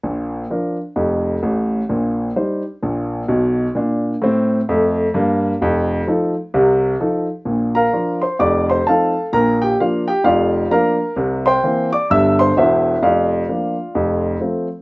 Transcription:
X:1
M:4/4
L:1/8
Q:"Swing" 1/4=129
K:Bb
V:1 name="Grand piano"
z8 | z8 | z8 | z8 |
z [Bfb]2 [cc'] [dd'] [cc'] [Afa]2 | [Bb] [Gg] [Ff] [Gg] [Fdf]2 [Bfb]2 | z [cgc']2 [dd'] [=e=e'] [cc'] [=Ece]2 | [Fdf]6 z2 |]
V:2 name="Grand piano" clef=bass
[B,,,B,,]2 [F,DB]2 [F,,,F,,]2 [A,,,A,,]2 | [B,,,B,,]2 [G,Ec]2 [B,,,B,,]2 [_C,,_C,]2 | [B,,D]2 [A,,C]2 [F,,A,]2 [G,,B,]2 | [F,,,F,,]2 [F,EA]2 [C,,C,]2 [F,EA]2 |
[B,,,B,,]2 [F,DF]2 [F,,,F,,]2 [F,CE]2 | [B,,,B,,]2 [F,B,D]2 [F,,,F,,]2 [F,B,D]2 | [C,,C,]2 [=E,B,C]2 [G,,,G,,]2 [=E,,,=E,,]2 | [F,,,F,,]2 [F,B,D]2 [F,,,F,,]2 [F,A,C]2 |]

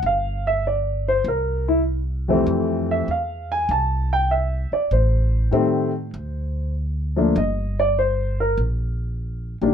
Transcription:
X:1
M:4/4
L:1/8
Q:"Swing" 1/4=98
K:Cmix
V:1 name="Grand piano"
f e d c B E z2 | z e f _a =a g e d | c6 z2 | _e d c B z4 |]
V:2 name="Grand piano"
z6 z [F,,E,G,A,C]- | [F,,E,G,A,C]2 z6 | z2 [_E,G,A,C] z4 [F,A,B,D] | z6 z [_E,G,B,D] |]
V:3 name="Upright bass" clef=bass
G,,,4 C,,4 | F,,2 E,,2 C,,3 z | A,,,2 A,,2 D,,4 | G,,,4 B,,,3 B,,, |]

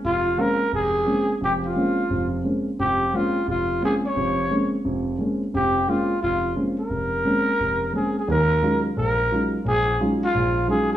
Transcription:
X:1
M:4/4
L:1/8
Q:"Swing" 1/4=175
K:Bbdor
V:1 name="Trumpet"
F2 B2 A4 | G F4 z3 | G2 F2 F2 A d- | d3 z4 z |
G2 F2 F2 z B- | B6 A A | [K:Ebm] B3 z B3 z | A2 z F3 A A |]
V:2 name="Grand piano"
F,,,2 [A,B,CD] z F,,,2 [A,B,CD] z | [F,,,F,,]2 [A,B,CD] z [F,,,F,,]2 [A,B,CD] z | [F,,,F,,]2 [A,B,CD] z F,,,2 [A,B,CD] z | [F,,,F,,]2 [A,B,CD] z [F,,,F,,]2 [A,B,CD] z |
[F,,,F,,]2 [A,B,CD] z F,,,2 [A,B,CD] z | F,,,2 [A,B,CD] z F,,,2 [A,B,CD] z | [K:Ebm] [E,,E,]2 [G,A,DEF] z B,,,2 [G,A,DEF] z | B,,,2 [G,A,DEF] z B,,,2 [G,A,DEF] z |]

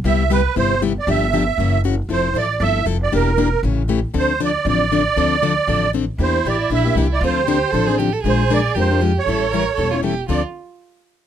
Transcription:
X:1
M:4/4
L:1/8
Q:"Swing" 1/4=234
K:Dm
V:1 name="Accordion"
e2 =B2 c2 z d | e6 z2 | c2 d2 e2 z d | B4 z4 |
c2 d2 d4- | d6 z2 | c2 d2 e2 z d | c6 z2 |
c2 d2 c2 z ^c- | ^c6 z2 | d z6 z |]
V:2 name="Violin"
z8 | z8 | z8 | z8 |
z8 | z8 | E8 | F2 G2 A ^G =G A |
_A4 G4 | A2 B2 A F G2 | F z6 z |]
V:3 name="Steel-string acoustic guitar"
[C,G,=B,EG] z [C,G,B,EG] z [C,G,B,EG] z [C,G,B,EG] z | [D,F,B,DG] z [D,F,B,DG] z [^C,E,^A,^C^F] z [C,E,A,CF] z | [F,CEA] z [F,CEA] z [F,CEA] z [F,CEA] z | [E,B,DG] z [E,B,DG] z [^C,E,A,^CG] z [C,E,A,CG] z |
[D,F,CDA] z [D,F,CDA] z [D,F,CDA] z [D,F,CDA] z | [D,F,CDA] z [D,F,CDA] z [D,F,CDA] z [D,F,CDA] z | [E,B,DG] z [E,B,DG] z [E,B,DG] [B,DG] [E,B,DG] z | [D,F,CDA] z [D,F,CDA] z [D,F,CDA] [CDA] [D,F,CDA] z |
[F,_A,DFB] z [F,A,DFB] z [F,A,DFB] [DFB] [F,A,DFB] z | [E,G,^CEA] z [E,G,CEA] z [E,G,CEA] [CEA] [E,G,CEA] z | [D,F,CDA] z6 z |]
V:4 name="Upright bass" clef=bass
C,,4 G,,,4 | G,,,4 ^F,,,4 | F,,,2 A,,,2 G,,,2 F,,,2 | E,,,4 A,,,4 |
D,,4 A,,,4 | D,,4 A,,,4 | E,,2 A,,,2 B,,,2 C,,2 | D,,4 A,,,4 |
B,,,4 F,,4 | A,,,4 E,,,4 | D,, z6 z |]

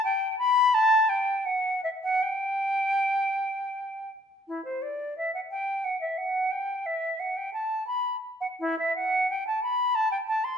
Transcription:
X:1
M:3/4
L:1/16
Q:1/4=86
K:G
V:1 name="Flute"
g2 b2 a2 g2 f2 e f | g8- g2 z2 | [K:Em] E c d2 e f g2 f e f2 | g2 e2 f g a2 b3 f |
E e f2 g a b2 a g a c' |]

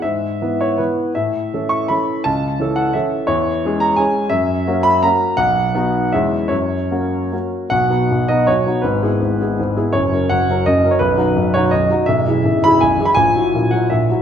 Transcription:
X:1
M:3/4
L:1/16
Q:1/4=166
K:Alyd
V:1 name="Grand piano"
e6 c2 B4 | e6 c'2 b4 | a6 f2 e4 | [K:B] c6 a2 g4 |
e6 b2 a4 | f8 e4 | c8 z4 | f6 d2 c4 |
B8- B2 z2 | c4 f4 d3 c | B6 c2 d4 | e6 b2 g3 b |
g6 f2 e4 |]
V:2 name="Grand piano"
G,,4 [E,B,B]4 [E,B,]4 | A,,4 [E,CA]4 [E,CA]4 | C,,4 [E,CA]4 [E,CA]4 | [K:B] E,,4 [G,CG]4 [G,CG]4 |
F,,4 [A,CF]4 [A,CF]4 | B,,,4 [B,DF]4 [E,,G,CG]4 | F,,4 [A,CF]4 [A,CF]4 | [B,,,B,,]2 [B,DF]2 [B,,,B,,]2 [B,DF]2 [B,,,B,,]2 [B,DF]2 |
[G,,,G,,]2 [B,EG]2 [G,,,G,,]2 [B,EG]2 [G,,,G,,]2 [B,EG]2 | [F,,,F,,]2 [F,CA]2 [F,,,F,,]2 [F,CA]2 [F,,,F,,]2 [F,CA]2 | [B,,,,B,,,]2 [F,DF]2 [B,,,,B,,,]2 [F,DF]2 [B,,,,B,,,]2 [F,DF]2 | [B,,,,B,,,]2 [E,EG]2 [B,,,,B,,,]2 [E,EG]2 [B,,,,B,,,]2 [E,EG]2 |
[A,,,A,,]2 [F,EF]2 [A,,,A,,]2 [F,EF]2 [A,,,A,,]2 [F,EF]2 |]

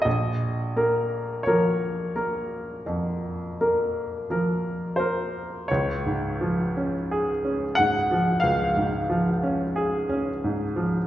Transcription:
X:1
M:4/4
L:1/16
Q:1/4=43
K:Bbm
V:1 name="Grand piano"
e4 d8- d2 c2 | [K:Db] d6 g2 f8 |]
V:2 name="Grand piano"
B,,,2 [B,B]2 [F,B,B]2 [B,B]2 F,,2 [B,B]2 [F,B,B]2 [B,B]2 | [K:Db] D,, A,, F, D A D A,, F, D,, A,, F, D A D A,, F, |]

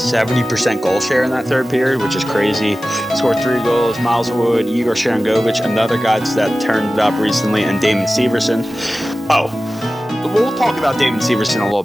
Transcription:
X:1
M:7/8
L:1/8
Q:1/4=107
K:Bmix
V:1 name="Bouzouki"
B d2 c3 z | B A d c e d c | d2 z3 e d | c B G A B c d |
e4 z3 | A G c B B c d |]
V:2 name="Nylon-string guitar"
B,, [B,DF] [B,DF] F,, [B,DF] B,, [B,DF] | C, [CEG] [CEG] G,, [CEG] C, [CEG] | B,, [B,DF] [B,DF] F,, [B,DF] B,, [B,DF] | B,, [B,CD] [B,CD] F,, [B,CD] B,, [B,CD] |
A,, [A,CE] [A,CE] E,, [A,CE] A,, [A,CE] | B,, [F,B,D] [F,B,D] F,, [F,B,D] B,, [F,B,D] |]
V:3 name="Bouzouki" clef=bass
D, F,2 F,3 z | E, C, F, E, G, G, E, | F,2 z3 B, F, | F, D, B, C, D, F, F, |
A,4 z3 | D, B, E, D, D, F, F, |]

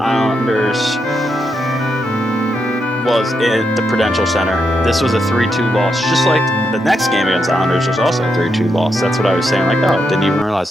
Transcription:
X:1
M:3/4
L:1/8
Q:1/4=121
K:C
V:1 name="Oboe"
G A B2 c e | d B A2 G B | A B c2 d2 | e2 A2 B c |
[K:Dmix] a3 z g f | e2 d c z2 | G A c2 B A |]
V:2 name="Oboe"
C C D2 E G | G D C2 B, D | C D E2 F2 | G2 C2 D E |
[K:Dmix] c3 z c A | G2 F E z2 | B, C E2 D C |]
V:3 name="Pipe organ"
[CE]6 | [B,D]6 | [CE]6 | [CE]6 |
[K:Dmix] [CE]6 | D6 | D2 [CE]2 [A,D]2 |]
V:4 name="Pipe organ" clef=bass
C,2 B,,2 D,2 | C,2 A,,2 B,,2 | C,2 A,,2 F,,2 | E,,2 G,,2 B,,2 |
[K:Dmix] C,2 A,,2 B,,2 | C,2 B,,2 A,,2 | B,,2 C,2 D,2 |]
V:5 name="Cello" clef=bass
C,2 B,,2 D,2 | C,2 A,,2 B,,2 | C,2 A,,2 F,,2 | E,,2 G,,2 B,,2 |
[K:Dmix] C,2 A,,2 B,,2 | C,2 B,,2 A,,2 | B,,2 C,2 D,2 |]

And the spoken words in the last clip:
Islanders was at the Prudential Center. This was a 3-2 loss, just like the next game against Islanders was also a 3-2 loss. That's what I was saying. Like, oh, didn't even realize